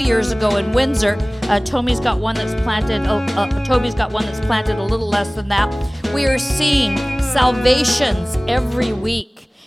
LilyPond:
<<
  \new Staff \with { instrumentName = "Reed electric piano" } { \time 4/4 \key fis \minor \tempo 4 = 130 <a b e' fis'>8 r8 <a b e' fis'>8 r8 <a b e' gis'>8 r8 <a b e' fis'>8 r8 | <a cis' e' fis'>8 r8 <a cis' e' fis'>8 r8 <a cis' e' fis'>8 r8 <a cis' e' a'>8 r8 | <a cis' e' gis'>8 r8 <a cis' e' gis'>8 r8 <a cis' e' gis'>8 r8 <a cis' e' gis'>8 r8 | <b cis' e' gis'>8 r8 <b cis' e' b'>8 r8 <b cis' e' fis'>8 r8 <b cis' e' b'>8 r8 |
<a b e' fis'>8 r8 <a b e' gis'>8 r8 <a cis' e' fis'>8 r8 <a cis' e' fis'>8 r8 | }
  \new Staff \with { instrumentName = "Alto saxophone" } { \time 4/4 \key fis \minor b8 a2. r8 | r4 a4 cis'2 | b8 a2. r8 | r4 gis8 cis'2 b8~ |
b4. a2 r8 | }
  \new Staff \with { instrumentName = "Fingered electric bass" } { \clef bass \time 4/4 \key fis \minor b,,8 cis,8 dis,8 e,8 r16 fis,16 cis,16 b,,8 b,,16 eis,,8 | fis,,8 gis,,8 a,,8 e,8 cis,8 fis,4 gis,,8 | r8 b,,8 cis,8 gis,8 a,8. e,8. bis,,8 | cis,8 dis,8 e,8 b,8 cis8 gis,,4 ais,,8 |
b,,8 dis,4 e,8 fis,,8 cis,4 eis,,8 | }
  \new DrumStaff \with { instrumentName = "Drums" } \drummode { \time 4/4 <hh bd>8 <hh bd>16 sn16 <hh sn>8 <hh bd>8 <hh bd>8 <hh bd>16 <hh sn>16 <hh sn>16 hh16 hh8 | <hh bd>16 sn16 <hh bd>8 <hh sn>8 <hh bd>8 <hh bd>8 <hh bd>8 <hh sn>16 hh16 <hh bd>8 | <hh bd>16 sn16 <hh bd>16 sn16 <hh sn>8 <hh bd>8 <hh bd>8 <hh bd>16 hh16 <hh sn>8 hh8 | <hh bd>16 sn16 <hh bd>16 sn16 <hh sn>8 <hh bd>8 <hh bd>8 <hh bd>16 <hh sn>16 <hh sn>16 hh16 <hh bd>8 |
<hh bd>16 sn16 <hh bd>16 sn16 <hh sn>8 <hh bd>8 <hh bd>8 <hh bd>16 <hh sn>16 <hh sn>8 hh8 | }
>>